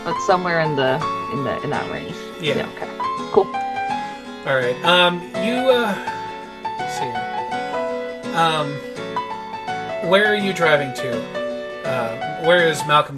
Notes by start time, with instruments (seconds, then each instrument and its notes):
Already playing: steel-string acoustic guitar A3 C4 F4 A4
0.11 upright piano B5
0.15 steel-string acoustic guitar C4 F4 A4, upright piano C6
0.29 steel-string acoustic guitar A2 E3 F#3 A3 C#4 A4
0.51 steel-string acoustic guitar F#3 A3 C#4 A4
0.64 steel-string acoustic guitar F#3 A3 C#4 A4, upright piano A5
0.86 steel-string acoustic guitar F#3 A3 C#4 A4, upright piano A5
1.00 steel-string acoustic guitar A2 E3 F#3 A3 C#4 A4, upright piano C#6
1.22 steel-string acoustic guitar F#3 A3 C#4 A4
1.36 steel-string acoustic guitar F#3 A3 C#4 A4
1.58 steel-string acoustic guitar F#3 A3 C#4 A4
1.73 steel-string acoustic guitar A2 E3 F#3 A3 C#4 A4
1.95 steel-string acoustic guitar F#3 A3 C#4 A4
2.09 steel-string acoustic guitar F#3 A3 C#4 A4
2.31 steel-string acoustic guitar F#3 A3 C#4 A4
2.45 steel-string acoustic guitar A2 E3 F#3 A3 C#4 A4
2.66 steel-string acoustic guitar F#3 A3 C#4 A4
2.81 steel-string acoustic guitar F#3 A3 C#4 A4
3.00 steel-string acoustic guitar A4, upright piano B5
3.04 steel-string acoustic guitar F#3 A3 C#4, upright piano C6
3.17 steel-string acoustic guitar E3 G#3 B3 C#4 G#4
3.39 steel-string acoustic guitar B3 C#4 G#4
3.52 steel-string acoustic guitar G#3 B3 C#4 G#4, upright piano G5
3.74 steel-string acoustic guitar B3 C#4 G#4, upright piano G5
3.88 steel-string acoustic guitar E3 G#3 B3 C#4 G#4, upright piano G#5
4.10 steel-string acoustic guitar B3 C#4 G#4
4.25 steel-string acoustic guitar G#3 B3 C#4 G#4
4.46 steel-string acoustic guitar B3 C#4 G#4
4.61 steel-string acoustic guitar D3 F#3 B3 F#4 A4
4.83 steel-string acoustic guitar B3 F#4 A4, upright piano A5
4.97 steel-string acoustic guitar F#3 B3 F#4 A4
5.19 steel-string acoustic guitar B3 F#4 A4
5.34 steel-string acoustic guitar D3 F#3 B3 F#4 A4, upright piano E5
5.53 steel-string acoustic guitar A4, upright piano F5
5.57 steel-string acoustic guitar B3 F#4, upright piano F#5
5.70 steel-string acoustic guitar F#3 B3 F#4 A4, upright piano A5
5.92 steel-string acoustic guitar B3 F#4 A4
6.06 steel-string acoustic guitar A2 E3 F#3 A3 C#4 A4, upright piano A5
6.27 steel-string acoustic guitar F#3 A3 C#4 A4
6.42 steel-string acoustic guitar F#3 A3 C#4 A4
6.63 steel-string acoustic guitar F#3 A3 C#4 A4, upright piano A5
6.78 steel-string acoustic guitar D3 F#3 A3 F#4 B4, upright piano F#5
6.96 steel-string acoustic guitar B4, upright piano G#5
7.01 steel-string acoustic guitar A3 F#4, upright piano A5
7.15 steel-string acoustic guitar F#3 A3 F#4 B4, upright piano F#5
7.33 steel-string acoustic guitar B4, upright piano G#5
7.38 steel-string acoustic guitar A3 F#4, upright piano A5
7.51 steel-string acoustic guitar E3 G#3 B3 C#4 B4, upright piano F#5
7.73 steel-string acoustic guitar B3 C#4 B4, upright piano B4 E5
7.87 steel-string acoustic guitar G#3 B3 C#4 B4
8.09 steel-string acoustic guitar B3 C#4 B4
8.23 steel-string acoustic guitar E3 G#3 B3 C#4 B4
8.44 steel-string acoustic guitar B3 C#4 B4
8.57 steel-string acoustic guitar G#3 B3 C#4 B4
8.80 steel-string acoustic guitar B3 C#4 B4
8.95 steel-string acoustic guitar A2 E3 F#3 A3 C#4 A4
9.16 steel-string acoustic guitar F#3 A3 C#4 A4, upright piano B5
9.30 steel-string acoustic guitar F#3 A3 C#4 A4, upright piano A5
9.53 steel-string acoustic guitar F#3 A3 C#4 A4, upright piano A5
9.67 steel-string acoustic guitar A2 E3 F#3 A3 C#4 A4, upright piano F#5
9.89 steel-string acoustic guitar F#3 A3 C#4 A4, upright piano E5
10.03 steel-string acoustic guitar F#3 A3 C#4 A4, upright piano E5
10.25 steel-string acoustic guitar A3 C#4 A4, upright piano F#5
10.29 steel-string acoustic guitar F#3
10.39 steel-string acoustic guitar D3 F#3 B3 F#4 A4
10.61 steel-string acoustic guitar B3 F#4 A4, upright piano F#5
10.76 steel-string acoustic guitar F#3 B3 F#4 A4
10.98 steel-string acoustic guitar B3 F#4 A4, upright piano D5
11.12 steel-string acoustic guitar D3 F#3 B3 F#4 A4, upright piano C#5
11.34 steel-string acoustic guitar B3 F#4 A4, upright piano D5
11.47 steel-string acoustic guitar F#3 B3 F#4 A4
11.70 steel-string acoustic guitar B3 F#4 A4
11.84 steel-string acoustic guitar A2 E3 F#3 A3 C#4 A4, upright piano E5
12.06 steel-string acoustic guitar F#3 A3 C#4 A4
12.21 steel-string acoustic guitar F#3 A3 C#4 A4, upright piano F#5
12.43 steel-string acoustic guitar F#3 A3 C#4 A4, upright piano F#5
12.58 steel-string acoustic guitar A2 E3 F#3 A3 C#4 A4
12.79 steel-string acoustic guitar A3 C#4 A4, upright piano A5
12.83 steel-string acoustic guitar F#3
12.93 steel-string acoustic guitar F#3 A3, upright piano F#5